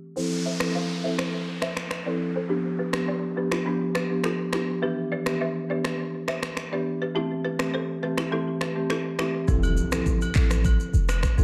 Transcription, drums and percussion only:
0.60 finger snap medium
0.60 cross-stick loud
1.19 finger snap medium
1.19 cross-stick medium
1.62 finger snap medium
1.62 cross-stick medium
1.77 finger snap medium
1.77 cross-stick medium
1.91 finger snap medium
1.91 cross-stick medium
2.93 finger snap medium
2.93 cross-stick loud
3.52 finger snap medium
3.52 cross-stick loud
3.95 finger snap medium
3.95 cross-stick medium
4.24 finger snap medium
4.24 cross-stick medium
4.53 finger snap medium
4.53 cross-stick loud
5.26 finger snap medium
5.26 cross-stick loud
5.85 finger snap medium
5.85 cross-stick loud
6.28 finger snap medium
6.28 cross-stick medium
6.43 finger snap medium
6.43 cross-stick medium
6.57 finger snap medium
6.57 cross-stick medium
7.59 finger snap medium
7.59 cross-stick loud
8.18 finger snap medium
8.18 cross-stick medium
8.61 finger snap medium
8.61 cross-stick medium
8.90 finger snap medium
8.90 cross-stick medium
9.19 finger snap medium
9.19 cross-stick loud
9.48 kick loud
9.48 shaker medium
9.63 high agogo medium
9.63 shaker soft
9.77 shaker medium
9.92 finger snap medium
9.92 cross-stick loud
9.92 shaker medium
10.06 kick medium
10.06 shaker medium
10.21 high agogo medium
10.21 shaker medium
10.35 kick loud
10.35 clap medium
10.35 shaker medium
10.51 finger snap medium
10.51 cross-stick loud
10.51 shaker medium
10.65 kick loud
10.65 high agogo medium
10.65 shaker medium
10.80 shaker medium
10.94 shaker soft
11.09 finger snap medium
11.09 cross-stick medium
11.09 high agogo medium
11.09 shaker loud
11.23 finger snap medium
11.23 kick medium
11.23 cross-stick medium
11.23 shaker medium
11.38 shaker medium

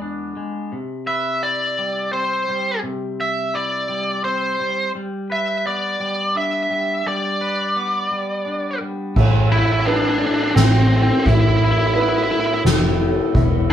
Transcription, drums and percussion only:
9.16 kick medium
9.16 crash medium
9.86 ride medium
10.56 snare medium
10.56 ride medium
10.92 ride medium
11.26 kick medium
11.26 ride medium
11.96 ride medium
12.65 snare medium
12.65 ride medium
13.00 ride medium
13.35 kick medium
13.35 ride medium

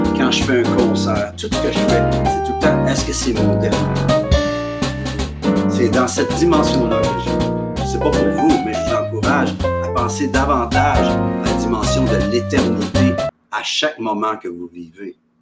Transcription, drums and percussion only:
0.04 brush sweep soft
0.04 kick soft
0.04 snare soft
0.41 kick soft
0.41 snare medium
0.41 hi-hat pedal medium
0.64 snare medium
0.78 kick soft
0.78 snare soft
1.15 brush sweep soft
1.15 kick soft
1.15 snare soft
1.51 kick soft
1.51 snare medium
1.51 hi-hat pedal medium
1.64 snare soft
1.75 snare soft
1.88 kick soft
1.88 snare medium
1.88 hi-hat pedal medium
2.11 snare soft
2.25 brush sweep soft
2.25 kick soft
2.25 snare soft
2.61 kick soft
2.61 snare medium
2.98 kick soft
2.98 snare medium
2.98 hi-hat pedal medium
3.21 snare soft
3.35 brush sweep soft
3.35 kick soft
3.35 snare soft
3.72 kick soft
3.72 snare medium
3.72 hi-hat pedal medium
3.95 snare soft
4.08 kick soft
4.08 snare medium
4.08 hi-hat pedal medium
4.31 kick loud
4.31 crash medium
4.45 brush sweep soft
4.82 kick soft
4.82 snare medium
4.82 hi-hat pedal medium
5.05 snare soft
5.19 kick soft
5.19 snare medium
5.19 hi-hat pedal medium
5.42 snare soft
5.56 brush sweep soft
5.56 kick soft
5.56 snare soft
5.92 kick soft
5.92 snare medium
5.92 hi-hat pedal medium
6.16 snare soft
6.29 kick soft
6.29 snare medium
6.29 hi-hat pedal medium
6.52 snare soft
6.65 brush sweep soft
6.65 kick soft
6.65 snare soft
7.02 kick soft
7.02 snare medium
7.02 hi-hat pedal medium
7.26 snare soft
7.39 kick soft
7.39 snare soft
7.76 brush sweep soft
7.76 kick soft
7.76 snare soft
8.12 kick soft
8.12 snare medium
8.12 hi-hat pedal medium
8.49 kick soft
8.49 snare medium
8.49 hi-hat pedal medium
8.73 snare soft
8.86 brush sweep soft
8.86 kick soft
8.86 snare soft
9.23 kick soft
9.23 snare medium
9.23 hi-hat pedal medium
9.46 snare soft
9.59 kick soft
9.59 snare soft
9.97 brush sweep soft
9.97 kick soft
9.97 snare soft
10.34 kick soft
10.34 snare medium
10.34 hi-hat pedal medium
10.71 kick soft
10.71 snare medium
10.71 hi-hat pedal medium
10.94 kick medium
10.94 snare soft
11.08 brush sweep soft
11.08 kick soft
11.08 snare soft
11.46 kick soft
11.46 snare medium
11.46 hi-hat pedal medium
11.82 kick soft
11.82 snare medium
11.82 hi-hat pedal medium
12.06 snare soft
12.20 brush sweep soft
12.20 kick soft
12.20 snare soft
12.57 kick soft
12.57 snare medium
12.57 hi-hat pedal medium
12.81 snare soft
12.94 kick soft
12.94 snare medium
12.94 hi-hat pedal medium
13.18 snare soft

